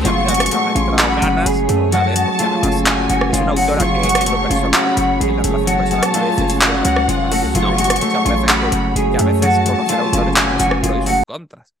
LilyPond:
<<
  \new Staff \with { instrumentName = "Violin section" } { \time 4/4 \key fis \minor \tempo 4 = 128 cis'''2 b''4 r4 | a''2 gis''4 r4 | cis'''2 b''4 r4 | a''2 fis''2 |
cis'''2 b''4 r4 | a''2 gis''4 r4 | }
  \new Staff \with { instrumentName = "Clean electric guitar" } { \time 4/4 \key fis \minor eis'8 fis'4 eis'8 fis'4 gis'4 | fis'4 eis'4. fis'8 eis'8 fis'8 | eis'8 fis'4 eis'8 fis'4 gis'4 | fis'4 eis'4. fis'8 eis'8 fis'8 |
eis'8 fis'4 eis'8 fis'4 gis'4 | fis'4 eis'4. fis'8 eis'8 fis'8 | }
  \new Staff \with { instrumentName = "Harp" } { \clef bass \time 4/4 \key fis \minor fis8 gis8 a8 cis'8 fis'8 fis8 gis8 a8 | fis8 gis8 a8 cis'8 fis'8 fis8 gis8 a8 | fis8 gis8 a8 cis'8 fis'8 fis8 gis8 a8 | fis8 gis8 a8 cis'8 fis'8 fis8 gis8 a8 |
fis8 gis8 a8 cis'8 fis'8 fis8 gis8 a8 | fis8 gis8 a8 cis'8 fis'8 fis8 gis8 a8 | }
  \new Staff \with { instrumentName = "String section" } { \clef bass \time 4/4 \key fis \minor << { cis''1~ | cis''1~ | cis''1~ | cis''1~ |
cis''1~ | cis''1 | } \\ { fis1~ | fis1~ | fis1~ | fis1 |
fis1~ | fis1 | } >> }
  \new Staff \with { instrumentName = "808-style bass" } { \clef bass \time 4/4 \key fis \minor fis,,4 r8 a,,4 fis,,8 fis,,8 fis,8~ | fis,8. r8. fis,,4 fis,,8 fis,,8. gis,,16 | fis,,4. fis,,8 r8 fis,,8 a,,8 fis,,8~ | fis,,8. r8. fis,,4 cis,8 eis,,8. cis,16 |
fis,,4 r8 a,,4 fis,,8 fis,,8 fis,8~ | fis,8. r8. fis,,4 fis,,8 fis,,8. gis,,16 | }
  \new DrumStaff \with { instrumentName = "Drums" } \drummode { \time 4/4 hh8 hh32 hh32 <hh ss>32 hh32 hh8 hh8 <hc hh>8 hh8 hh8 hh8 | hh8 hh8 hh8 hh8 <hc hh>8 hh16 ss16 hh8 hho8 | hh8 hh32 hh32 <hh ss>32 hh32 hh8 hh8 <hc hh>8 hh8 hh8 hh8 | hh8 hh16 <hh ss>16 hh8 hh16 hh16 <hc hh>8 hh16 ss16 hh8 hho8 |
hh8 hh32 hh32 <hh ss>32 hh32 hh8 hh8 <hc hh>8 hh8 hh8 hh8 | hh8 hh8 hh8 hh8 <hc hh>8 hh16 ss16 hh8 hho8 | }
>>